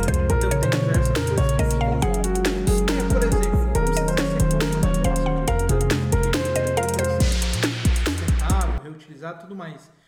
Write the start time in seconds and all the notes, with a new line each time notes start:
Already playing: F2 C3 F3 G#3 F4 G#4 C5
0.03 closed hi-hat
0.08 C2 F2 C5, closed hi-hat
0.14 closed hi-hat
0.30 A#1 A#2 C#4 A#4, closed hi-hat
0.41 closed hi-hat
0.51 C#3 C#5, closed hi-hat
0.63 A#2 C5, closed hi-hat
0.73 A#3 C#5, snare, closed hi-hat
0.94 A#1 A#2 C5, closed hi-hat
1.05 closed hi-hat
1.16 F2 A#4, snare, closed hi-hat
1.27 closed hi-hat
1.38 A#1 C#3 C#5, closed hi-hat
1.49 closed hi-hat
1.59 A#1 A#3 A#4 D#5, closed hi-hat
1.71 closed hi-hat
1.81 A#2 F5
1.92 C2
2.02 F#1 F#3 G#4 F#5, closed hi-hat
2.14 closed hi-hat
2.24 G#3 F#4, closed hi-hat
2.35 closed hi-hat
2.45 C#4, snare, closed hi-hat
2.67 F#1 F#3 G#4, open hi-hat
2.78 closed hi-hat
2.89 F#3 A#4, snare, closed hi-hat
3.00 closed hi-hat
3.10 F#1 G#3 A#4, closed hi-hat
3.22 closed hi-hat
3.32 F1 C#4 G#4, closed hi-hat
3.43 closed hi-hat
3.53 A#1 F#3
3.75 D#1 D#3 A#3 F#4 A#4, closed hi-hat
3.87 closed hi-hat
3.96 F#3 D#5, closed hi-hat
4.08 C5, closed hi-hat
4.18 F1 C#4 C#5, snare, closed hi-hat
4.40 D#1 D#3 C5, closed hi-hat
4.51 closed hi-hat
4.61 F#1 D#3 A#4, snare, closed hi-hat
4.73 closed hi-hat
4.83 D#1 F#3 C#5, closed hi-hat
4.94 closed hi-hat
5.04 D#1 C#4 C5 F5, closed hi-hat
5.16 closed hi-hat
5.26 D#3 F#5
5.48 F1 F2 F3 F4 G#4 A#4 C5 F5, closed hi-hat
5.59 closed hi-hat
5.69 F1 C3 G#4, closed hi-hat
5.81 closed hi-hat
5.91 G#3, snare, closed hi-hat
6.12 F1 F2 A#4, closed hi-hat
6.23 closed hi-hat
6.34 C5, snare, closed hi-hat
6.45 closed hi-hat
6.55 C3 C5 D#5, closed hi-hat
6.67 closed hi-hat
6.77 G#3 A#4 F5, closed hi-hat
6.83 closed hi-hat
6.89 closed hi-hat
6.94 closed hi-hat
6.99 F2 C5, closed hi-hat
7.04 closed hi-hat
7.20 A#1, closed hi-hat, downlifter
7.32 closed hi-hat
7.42 closed hi-hat
7.53 A#2, closed hi-hat
7.63 snare, closed hi-hat
7.85 A#1, closed hi-hat
7.96 closed hi-hat
8.06 F2, snare, closed hi-hat
8.18 closed hi-hat
8.28 A#1, closed hi-hat
8.40 closed hi-hat
8.50 A#1, closed hi-hat
8.61 closed hi-hat